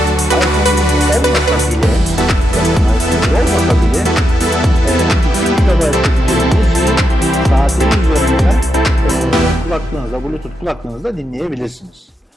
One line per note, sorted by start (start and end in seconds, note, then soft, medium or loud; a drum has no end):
0.00 0.28 D2 loud
0.00 1.79 D3 medium
0.00 1.79 F#3 medium
0.00 1.79 A3 medium
0.00 1.79 F#4 medium
0.00 1.79 A4 medium
0.07 closed hi-hat soft
0.19 open hi-hat loud
0.30 0.63 D2 loud
0.30 0.63 D4 medium
0.30 0.63 F#4 medium
0.30 0.63 B4 medium
0.30 closed hi-hat medium
0.42 clap loud
0.42 closed hi-hat medium
0.54 closed hi-hat soft
0.66 1.22 D2 loud
0.66 1.10 D4 loud
0.66 1.10 F#4 medium
0.66 1.10 B4 loud
0.66 open hi-hat loud
0.77 closed hi-hat medium
0.89 closed hi-hat medium
1.01 open hi-hat medium
1.12 open hi-hat loud
1.24 1.45 D2 loud
1.24 1.45 D4 loud
1.24 1.45 F#4 medium
1.24 1.45 B4 loud
1.24 closed hi-hat medium
1.36 clap loud
1.36 closed hi-hat medium
1.48 1.80 D2 loud
1.48 1.61 D4 medium
1.48 1.61 F#4 medium
1.48 1.61 B4 loud
1.48 closed hi-hat soft
1.59 open hi-hat loud
1.71 closed hi-hat medium
1.82 2.16 E2 loud
1.82 2.15 E3 medium
1.82 2.15 G3 medium
1.82 1.96 B3 medium
1.82 2.15 B3 medium
1.82 1.96 E4 medium
1.82 2.15 E4 medium
1.82 1.96 G4 medium
1.82 kick loud
1.82 closed hi-hat medium
1.82 crash medium
1.82 impact medium
1.94 closed hi-hat soft
2.06 open hi-hat loud
2.17 2.51 E2 loud
2.17 2.30 E3 medium
2.17 2.30 G3 medium
2.17 2.50 B3 medium
2.17 2.30 B3 medium
2.17 2.50 E4 medium
2.17 2.31 F#4 medium
2.17 2.50 A4 medium
2.17 closed hi-hat medium
2.30 kick loud
2.30 clap loud
2.30 closed hi-hat medium
2.41 closed hi-hat soft
2.52 2.98 E2 loud
2.52 2.73 E3 medium
2.52 2.74 G3 medium
2.52 2.97 B3 medium
2.52 2.74 B3 medium
2.52 2.97 E4 medium
2.52 2.74 E4 medium
2.52 2.97 A4 loud
2.52 open hi-hat loud
2.65 closed hi-hat medium
2.76 2.89 E3 loud
2.76 2.89 G3 medium
2.76 2.89 B3 medium
2.76 2.89 E4 medium
2.76 kick loud
2.76 closed hi-hat medium
2.88 closed hi-hat soft
3.00 3.33 E2 medium
3.00 3.32 B3 medium
3.00 3.32 E4 medium
3.00 3.32 A4 medium
3.00 open hi-hat loud
3.11 3.31 E3 medium
3.11 3.31 G3 medium
3.11 3.32 B3 medium
3.11 3.32 E4 medium
3.11 closed hi-hat medium
3.23 kick loud
3.23 clap loud
3.23 closed hi-hat medium
3.35 3.68 E2 loud
3.35 3.67 B3 medium
3.35 3.67 E4 medium
3.35 3.67 G4 medium
3.35 closed hi-hat soft
3.46 3.67 E3 medium
3.46 3.67 G3 medium
3.46 3.68 B3 medium
3.46 3.68 E4 medium
3.46 open hi-hat loud
3.59 closed hi-hat medium
3.70 4.03 E2 loud
3.70 4.02 E3 medium
3.70 4.02 G3 medium
3.70 3.83 B3 medium
3.70 4.03 B3 medium
3.70 3.83 E4 medium
3.70 4.03 E4 medium
3.70 3.83 G4 medium
3.70 kick loud
3.70 closed hi-hat medium
3.82 closed hi-hat soft
3.94 open hi-hat loud
4.05 4.38 E2 loud
4.05 4.17 E3 medium
4.05 4.18 G3 medium
4.05 4.38 B3 medium
4.05 4.18 B3 medium
4.05 4.38 E4 medium
4.05 4.18 F#4 medium
4.05 4.38 A4 medium
4.05 closed hi-hat medium
4.17 kick loud
4.17 clap loud
4.17 closed hi-hat medium
4.29 closed hi-hat soft
4.40 4.85 E2 medium
4.40 4.61 E3 medium
4.40 4.61 G3 medium
4.40 4.85 B3 medium
4.40 4.61 B3 medium
4.40 4.85 E4 medium
4.40 4.61 E4 medium
4.40 4.85 A4 loud
4.40 open hi-hat loud
4.52 closed hi-hat soft
4.63 4.76 E3 loud
4.63 4.76 G3 medium
4.63 4.76 B3 medium
4.63 4.77 E4 medium
4.63 kick loud
4.63 closed hi-hat medium
4.76 closed hi-hat soft
4.87 5.20 E2 loud
4.87 5.20 B3 medium
4.87 5.20 E4 medium
4.87 5.20 A4 medium
4.87 open hi-hat loud
4.99 5.19 E3 medium
4.99 5.19 G3 medium
4.99 5.19 B3 medium
4.99 5.19 E4 medium
4.99 closed hi-hat medium
5.11 kick loud
5.11 clap loud
5.11 closed hi-hat medium
5.23 5.55 E2 loud
5.23 5.55 B3 medium
5.23 5.55 E4 medium
5.23 5.55 G4 medium
5.23 closed hi-hat soft
5.34 5.55 E3 medium
5.34 5.55 G3 medium
5.34 5.55 B3 medium
5.34 5.55 E4 loud
5.34 open hi-hat loud
5.46 closed hi-hat medium
5.57 5.91 C2 loud
5.57 5.90 E3 medium
5.57 5.90 G3 medium
5.57 5.71 C4 medium
5.57 5.90 C4 medium
5.57 5.71 E4 medium
5.57 5.90 E4 loud
5.57 5.71 G4 medium
5.57 kick loud
5.57 closed hi-hat soft
5.69 closed hi-hat soft
5.81 open hi-hat loud
5.92 6.26 C2 loud
5.92 6.05 E3 medium
5.92 6.05 G3 medium
5.92 6.25 C4 medium
5.92 6.05 C4 medium
5.92 6.25 E4 medium
5.92 6.06 G4 medium
5.92 6.25 A4 medium
5.92 closed hi-hat medium
6.05 kick loud
6.05 clap loud
6.05 closed hi-hat soft
6.16 closed hi-hat soft
6.27 6.73 C2 loud
6.27 6.48 E3 medium
6.27 6.49 G3 medium
6.27 6.72 C4 loud
6.27 6.49 C4 medium
6.27 6.72 E4 medium
6.27 6.49 E4 medium
6.27 6.72 A4 loud
6.27 open hi-hat loud
6.40 closed hi-hat soft
6.51 6.64 E3 loud
6.51 6.64 G3 medium
6.51 6.64 C4 medium
6.51 6.64 E4 loud
6.51 kick loud
6.51 closed hi-hat soft
6.63 closed hi-hat soft
6.75 7.08 C2 medium
6.75 7.07 C4 medium
6.75 7.07 E4 medium
6.75 7.07 A4 medium
6.75 open hi-hat loud
6.86 7.06 E3 medium
6.86 7.06 G3 medium
6.86 7.06 C4 medium
6.86 7.07 E4 medium
6.86 closed hi-hat soft
6.98 kick loud
6.98 clap loud
6.98 closed hi-hat medium
7.10 7.43 C2 loud
7.10 7.42 C4 medium
7.10 7.42 E4 medium
7.10 7.42 G4 medium
7.10 closed hi-hat soft
7.21 7.42 E3 medium
7.21 7.42 G3 medium
7.21 7.43 C4 medium
7.21 7.43 E4 loud
7.21 open hi-hat loud
7.34 closed hi-hat medium
7.45 7.78 C2 loud
7.45 7.77 E3 medium
7.45 7.77 G3 medium
7.45 7.58 C4 medium
7.45 7.78 C4 medium
7.45 7.58 E4 medium
7.45 7.78 E4 medium
7.45 7.58 G4 medium
7.45 kick loud
7.45 closed hi-hat soft
7.57 closed hi-hat soft
7.69 open hi-hat loud
7.80 8.13 C2 loud
7.80 7.92 E3 medium
7.80 7.93 G3 medium
7.80 8.13 C4 medium
7.80 7.93 C4 medium
7.80 8.13 E4 medium
7.80 7.93 G4 loud
7.80 8.13 A4 medium
7.80 closed hi-hat soft
7.92 kick loud
7.92 clap loud
7.92 closed hi-hat medium
8.04 closed hi-hat soft
8.15 8.72 C2 loud
8.15 8.36 E3 medium
8.15 8.36 G3 medium
8.15 8.60 C4 medium
8.15 8.36 C4 medium
8.15 8.60 E4 medium
8.15 8.36 E4 medium
8.15 8.60 A4 loud
8.15 open hi-hat loud
8.27 closed hi-hat soft
8.38 8.51 E3 loud
8.38 8.51 G3 medium
8.38 8.51 C4 medium
8.38 8.52 E4 loud
8.38 kick loud
8.38 closed hi-hat soft
8.51 open hi-hat medium
8.62 open hi-hat loud
8.73 8.95 C2 loud
8.73 8.94 E3 medium
8.73 8.94 G3 medium
8.73 8.95 C4 loud
8.73 8.94 C4 medium
8.73 8.95 E4 medium
8.73 8.94 E4 medium
8.73 8.95 A4 loud
8.73 closed hi-hat medium
8.86 kick loud
8.86 clap loud
8.86 closed hi-hat medium
8.98 9.30 C2 loud
8.98 9.11 C4 medium
8.98 9.11 E4 medium
8.98 9.11 A4 loud
8.98 closed hi-hat soft
9.08 9.30 E3 medium
9.08 9.30 G3 medium
9.08 9.30 C4 medium
9.08 9.30 E4 medium
9.08 open hi-hat loud
9.21 closed hi-hat medium
9.31 9.55 E2 medium
9.31 9.49 E3 medium
9.31 9.50 G3 medium
9.31 9.50 B3 medium
9.31 9.50 E4 medium
9.31 9.51 E4 medium
9.31 9.50 G4 medium
9.31 snare loud
9.31 impact medium